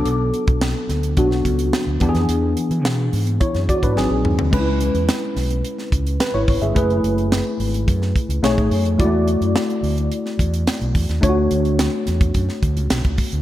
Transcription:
<<
  \new Staff \with { instrumentName = "Tine electric piano" } { \time 4/4 \key cis \phrygian \tempo 4 = 107 << { r1 | r2 <e' cis''>8 <fis' d''>16 <d' b'>8 r8. | r2. b'16 <e' cis''>8 <gis' e''>16~ | <gis' e''>16 r2. r8. |
r1 | r1 | } \\ { <fis b d' a'>2 <fis b d' fis'>4. <e b d' g' gis'>8~ | <e b d' g' gis'>2. <fis bis dis' gis'>4 | <gis cis' d' e' b'>1 | <a e' gis' b'>2. <a dis' gis' cis''>4 |
<gis a e' fis' d''>1 | <a d' eis' fis' cis''>1 | } >> }
  \new Staff \with { instrumentName = "Fingered electric bass" } { \clef bass \time 4/4 \key cis \phrygian b,,8 r16 b,,8 r16 d,8 b,,8 cis,8 r16 d,16 e,16 eis,16 | e,8 r16 e16 b,8 gis,8 r16 fis,16 r16 gis,16 gis,,16 ais,,16 dis,16 d,16 | cis,8. e,16 r8 b,,8 r8 cis,8 r16 gis,,16 gis,,16 g,,16 | fis,,8 fis,,8. r16 gis,,8 fis,8 r16 cis,16 b,,16 a,,16 fis,16 eis,16 |
e,8. fis,16 r8 d,8 r8 e,8 r16 b,,16 e,16 dis,16 | d,8 d,8. r16 e,8 fis,16 r16 d,16 cis,16 b,,16 cis,16 r16 d,16 | }
  \new DrumStaff \with { instrumentName = "Drums" } \drummode { \time 4/4 hh8 hh16 <hh bd>16 sn8 <hh sn>16 hh16 <hh bd>16 sn16 <hh bd>16 hh16 sn8 <hh bd>16 <hh sn>16 | hh8 hh16 hh16 sn8 hho16 hh16 <hh bd>16 <hh sn>16 <hh bd>16 <hh bd>16 sn8 toml16 tomfh16 | <cymc bd>8 hh16 hh16 <hh sn>8 <hho sn>16 hh16 hh16 sn16 <hh bd>16 hh16 <hh sn>8 <hho bd>16 hh16 | <hh bd>16 hh16 hh16 hh16 <hh sn>8 hho16 hh16 <hh bd>16 sn16 <hh bd>16 hh16 <hh sn>16 <hh bd>16 hho16 hh16 |
<hh bd>8 hh16 hh16 <hh sn>16 hh16 hho16 hh16 hh16 sn16 <hh bd>16 hh16 <hh sn>16 hh16 <hho bd>16 <hh sn>16 | <hh bd>8 hh16 hh16 <hh sn>8 <hh sn>16 <hh bd>16 <hh bd>16 sn16 <hh bd>16 hh16 <hh sn>16 <hh bd>16 <hho bd>16 hh16 | }
>>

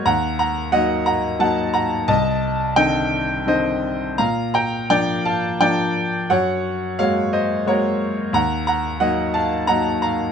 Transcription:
<<
  \new Staff \with { instrumentName = "Grand piano" } { \time 3/4 \key ees \lydian \tempo 4 = 88 <ges'' bes''>8 <ges'' bes''>8 <ees'' ges''>8 <ges'' bes''>8 <ges'' a''>8 <ges'' bes''>8 | <ees'' a''>4 <ees'' g''>4 <c'' ees''>4 | <f'' bes''>8 <g'' bes''>8 <d'' g''>8 <f'' a''>8 <d'' g''>4 | <des'' ges''>4 <des'' f''>8 <c'' ees''>8 <bes' des''>4 |
<ges'' bes''>8 <ges'' bes''>8 <ees'' ges''>8 <f'' a''>8 <ges'' bes''>8 <f'' bes''>8 | }
  \new Staff \with { instrumentName = "Grand piano" } { \time 3/4 \key ees \lydian ees,4 <ges bes ees'>4 <ges bes ees'>4 | c,4 <d ees c'>4 <d ees c'>4 | bes,4 <f bes d'>4 <f bes d'>4 | ges,4 <aes bes ges'>4 <aes bes ges'>4 |
ees,4 <ges bes ees'>4 <ges bes ees'>4 | }
>>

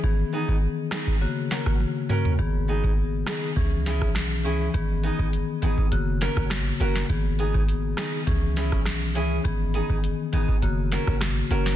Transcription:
<<
  \new Staff \with { instrumentName = "Nylon-string guitar" } { \time 4/4 \key gis \minor \tempo 4 = 102 r8 <b dis' gis'>8 r8 <b dis' gis'>8 r8 <cis' fis' ais'>8 r8 <cis' fis' ais'>8 | r8 <b dis' gis'>8 r8 <b dis' gis'>8 r8 <cis' e' gis'>8 r8 <cis' e' gis'>8 | r8 <b dis' gis'>8 r8 <b dis' gis'>8 r8 <cis' fis' ais'>8 r8 <cis' fis' ais'>8 | r8 <b dis' gis'>8 r8 <b dis' gis'>8 r8 <cis' e' gis'>8 r8 <cis' e' gis'>8 |
r8 <b dis' gis'>8 r8 <b dis' gis'>8 r8 <cis' fis' ais'>8 r8 <cis' fis' ais'>8 | }
  \new Staff \with { instrumentName = "Marimba" } { \time 4/4 \key gis \minor <dis b gis'>16 r8 <dis b gis'>16 r8 <dis b gis'>16 r16 <cis ais fis'>8. <cis ais fis'>16 r8 <cis ais fis'>16 r16 | <dis b gis'>16 r8 <dis b gis'>16 r8 <dis b gis'>16 r16 <e cis' gis'>8. <e cis' gis'>16 r8 <e cis' gis'>16 r16 | <dis b gis'>16 r8 <dis b gis'>16 r8 <dis b gis'>16 r16 <cis ais fis'>8. <cis ais fis'>16 r8 <cis ais fis'>16 r16 | <dis b gis'>16 r8 <dis b gis'>16 r8 <dis b gis'>16 r16 <e cis' gis'>8. <e cis' gis'>16 r8 <e cis' gis'>16 r16 |
<dis b gis'>16 r8 <dis b gis'>16 r8 <dis b gis'>16 r16 <cis ais fis'>8. <cis ais fis'>16 r8 <cis ais fis'>16 r16 | }
  \new Staff \with { instrumentName = "808-style bass" } { \clef bass \time 4/4 \key gis \minor r1 | gis,,4. r8 cis,8. b,,8. cis,8 | gis,,8. gis,,8 r16 gis,,16 r16 fis,,8. gis,,8. fis,,8 | gis,,4. r8 cis,8. b,,8. cis,8 |
gis,,8. gis,,8 r16 gis,,16 r16 fis,,8. gis,,8. fis,,8 | }
  \new DrumStaff \with { instrumentName = "Drums" } \drummode { \time 4/4 bd8. bd16 r8 <ss sn>16 bd16 r8 sn16 <bd ss>16 tommh8 toml16 tomfh16 | bd8. bd16 r8 <ss sn>8 bd8 sn16 <bd ss>16 <ss sn>4 | <hh bd>8 hh16 bd16 hh8 hh16 bd16 hh8 <hh sn>16 <bd ss>16 <hh ss sn>8 hh16 sn16 | <hh bd>8 hh16 bd16 hh8 <hh ss sn>8 <hh bd>8 <hh sn>16 <bd ss>16 <hh ss sn>8 hh8 |
<hh bd>8 hh16 bd16 hh8 hh16 bd16 hh8 <hh sn>16 <bd ss>16 <hh ss sn>8 hh16 sn16 | }
>>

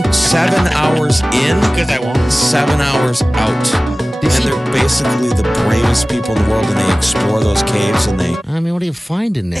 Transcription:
<<
  \new Staff \with { instrumentName = "Analog synth pad" } { \time 4/4 \key b \minor \tempo 4 = 114 fis''1 | cis''1~ | cis''1~ | cis''1 | }
  \new Staff \with { instrumentName = "Clean electric guitar" } { \time 4/4 \key b \minor g16 r16 g'16 r16 g16 r16 cis'16 r16 g16 g'16 r16 g16 r16 b16 r16 b16 | b16 r16 b'16 r16 b16 r16 e'16 r16 b16 b'16 r16 b16 r16 d'16 r16 b16 | b16 r16 b'16 r16 b16 r16 e'16 r16 b16 b'16 r16 b16 r16 d'16 r16 b16 | g16 r16 g'16 r16 g16 r16 cis'16 r16 g16 g'16 r16 g16 r16 b16 r16 g16 | }
  \new Staff \with { instrumentName = "Electric grand piano" } { \time 4/4 \key b \minor <g a b d' fis'>8. <g a b d' fis''>8. <g a b d' fis'>16 r8 <g a b d' g'>8 <g a b d' a'>16 <g a b d' fis'>16 r8. | <d a b cis' fis'>8. <d a b cis' fis'>8. <d a b cis' fis'>16 r8 <d a b cis' a'>8. <d a b cis' fis'>16 r8. | <d a b fis' cis''>8. <d a b cis' fis'>8. <d a b cis' fis'>16 r8 <d a b cis' a'>8. <d a b cis' fis'>16 r8. | <g a b d' fis'>8. <g a b d' fis''>8. <g a b d' fis'>16 r8 <d g a b g'>8. <g a b d' fis'>16 r8. | }
  \new Staff \with { instrumentName = "Picked electric bass" } { \clef bass \time 4/4 \key b \minor b,,8 b,8 b,,8 b,8 b,,8 b,8 b,,8 b,8 | b,,8 b,8 b,,8 b,8 b,,8 b,8 b,,8 b,8 | b,,8 b,8 b,,8 b,8 b,,8 b,8 b,,8 b,8 | b,,8 b,8 b,,8 b,8 b,,8 b,8 b,,8 b,8 | }
  \new DrumStaff \with { instrumentName = "Drums" } \drummode { \time 4/4 <hh bd>16 hh16 hho16 hh16 <hc hh bd>16 <hh ss>16 hho16 hh16 <hh bd>16 hh16 <hc hho>16 <hh bd>16 <hc hh bd>16 hh16 <hho ss>16 hh16 | <cymc hh bd>16 hh16 hho16 hh16 <hc hh bd>16 <hh ss>16 hho16 hh16 <hh bd>16 hh16 hho16 hh16 <hc hh bd>16 hh16 <hho ss>16 hh16 | <hh bd>16 hh16 hho16 hh16 <hc hh bd>16 <hh ss>16 hho16 hh16 <hh bd>16 hh16 <hc hho>16 <hh bd>16 <hc hh bd>16 hh16 <hho ss>16 hh16 | <hh bd>16 hh16 hho16 hh16 <hc hh bd>16 <hh ss>16 hho16 hh16 <hh bd>16 hh16 hho16 hh16 <hc hh bd>16 hh16 <hho ss>16 hh16 | }
>>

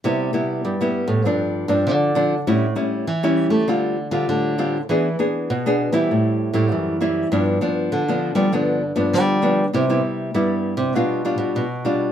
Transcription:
<<
  \new Staff \with { instrumentName = "Nylon-string guitar" } { \time 4/4 \key c \major \tempo 4 = 99 << { <g b e'>8 <g b e'>8. <g b e'>8. <f c' d'>8. <f c' d'>8. <f c' d'>16 r16 | <g cis' e'>16 r16 <g cis' e'>8 r16 <g cis' e'>8. <g c' f'>8 r16 <g c' f'>8. <g c' f'>16 r16 | <b d' gis'>16 r16 <b d' gis'>8 r16 <b d' gis'>8 <g c' e'>4 <g c' e'>8. <g c' e'>8 | <f b d'>8 <f b d'>8. <f b d'>8 <f b d'>16 <f b d'>8 r16 <f b d'>8. <f b d'>16 r16 |
<g b e'>16 <g b e'>8. <g b e'>8. r16 <g d' f'>8 <g d' f'>8. r16 <g d' f'>8 | } \\ { c4 g,4 g,4 d4 | a,4 e4 d4 a,4 | e4 b,4 a,4 e4 | g,4 d4 g,4 d4 |
c4 g,4 b,4 b,4 | } >> }
  \new Staff \with { instrumentName = "Nylon-string guitar" } { \clef bass \time 4/4 \key c \major c8 r8 g8. a,16 g,8. g,16 d4 | a,8 r8 e8. a16 d8. d16 d4 | e8 r8 b,8. e16 a,8. a,16 fis,4 | g,8 r8 d8. g16 d8. g,16 g4 |
c8 r8 g8. c16 b,8. b,16 b,4 | }
>>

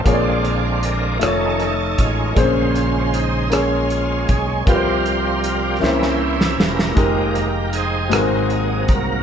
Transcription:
<<
  \new Staff \with { instrumentName = "String section" } { \time 6/8 \key f \minor \tempo 4. = 52 << { <d'' bes''>4. <ees'' des'''>4. | <des' aes'' c'''>2. | <f'' g'' c'''>4. <des' e'' c'''>4. | <ees'' g''>4. <c'' ges''>4. | } \\ { <f'' aes''>4. a''4. | bes''2. | bes''2. | f''2. | } >> }
  \new Staff \with { instrumentName = "Grand piano" } { \time 6/8 \key f \minor <bes f' aes' des'' d''>4 r8 <a ees' f' des''>4 r8 | <bes c' des' aes' c''>4 r8 <bes des' aes' des''>4 r8 | <bes f' g' b' c''>4 r8 <bes des' e' c''>4 r8 | <aes ees' g' bes'>4 r8 <aes c' ges' bes'>4 r8 | }
  \new Staff \with { instrumentName = "Grand piano" } { \clef bass \time 6/8 \key f \minor bes,4. r4. | bes,4. r4. | c4. c4. | r4. aes,4. | }
  \new Staff \with { instrumentName = "Tonewheel organ" } { \time 6/8 \key f \minor << { f'4 bes'8 a'4 f'8~ | f'4 ees'8 f'4 aes'8 | c''4 f'8 g'4 bes'8~ | bes'4 c''4 r8 bes'8 | } \\ { d'4. ees'4 <aes des'>8~ | <aes des'>4 r8 <aes des'>4. | <f' g'>4. e'4 g'8~ | g'4 <ees' aes'>4. r8 | } >> }
  \new Staff \with { instrumentName = "Tonewheel organ" } { \clef bass \time 6/8 \key f \minor <d aes c'>4. <ees a des'>8 r4 | <des aes c''>4. r4. | <f g bes>4. <e bes des'>4. | <ees f aes bes>8 r4 <c ges bes>4. | }
  \new Staff \with { instrumentName = "Fingered electric bass" } { \clef bass \time 6/8 \key f \minor bes,,4. f,,4 a,,8 | bes,,2~ bes,,8 b,,8 | c,4. c,4 e,,8 | f,,4. aes,,4 c,8 | }
  \new DrumStaff \with { instrumentName = "Drums" } \drummode { \time 6/8 <hh bd>8 hh8 hh8 <hh ss>8 <hh ss>8 <hh bd>8 | <hh bd>8 <hh ss>8 hh8 <hh ss>8 hh8 <hh bd>8 | <hh bd>8 hh8 hh8 sn16 sn8 sn16 sn16 sn16 | <hh bd>8 <hh ss>8 hh8 <hh ss>8 hh8 <hh bd>8 | }
>>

